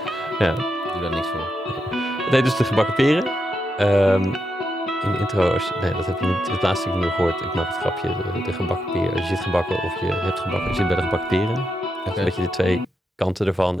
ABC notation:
X:1
M:4/4
L:1/16
Q:1/4=112
K:Dlyd
V:1 name="Pedal steel guitar"
e4 d4 d6 B2 | c4 e4 f6 z2 | f4 e4 e6 c2 | d4 e4 f6 z2 |
z4 g2 g2 a3 e3 d2 | f8 z8 |]
V:2 name="Clean electric guitar"
F2 E2 E2 F2 E2 A2 F2 B,2 | F2 E2 E2 F2 E2 A2 F2 B,2 | F2 E2 E2 F2 E2 A2 F2 B,2 | F2 E2 E2 F2 E2 G2 F2 B,2 |
F2 E2 E2 F2 E2 A2 F2 B,2 | F2 E2 E2 F2 E2 A2 F2 B,2 |]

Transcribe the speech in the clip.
ja. doe daar niks voor. Het heet dus de gebakken peren. Ehm, in de intro, als je, nee, dat heb je niet, het laatste ik niet gehoord. Ik maak het grapje, de, de gebakken peren. Als je zit gebakken of je hebt gebakken, je zit bij de gebakken peren. Een beetje de twee kanten ervan.